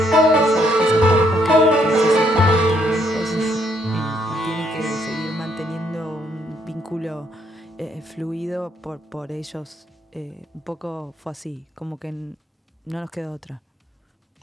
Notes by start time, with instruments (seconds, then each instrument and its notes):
Already playing: tanpura A2 E3 A3
0.02 sitar A4
0.12 sitar D#4, tabla na
0.22 sitar A4
0.34 tanpura A3, sitar C#4, tabla na
0.44 sitar A4
0.56 sitar A3, tabla te
0.68 sitar A4
0.79 sitar A#3, tabla na
0.88 tanpura A2, sitar A4
1.01 sitar A3, tabla na, tabla ge
1.14 sitar A4
1.36 tanpura E3, sitar A4
1.48 sitar D#4, tabla na
1.58 sitar A4
1.71 sitar C#4, tabla na
1.81 tanpura A3, sitar A4
1.94 sitar A3, tabla te
2.09 sitar C#4
2.14 sitar A#3, tabla na
2.24 sitar A4
2.35 tanpura E3, sitar A3, tabla na, tabla ge
2.40 sitar G#3
2.47 sitar A3
2.87 tanpura A3
3.36 tanpura A3
3.83 tanpura A2
4.30 tanpura E3
4.78 tanpura A3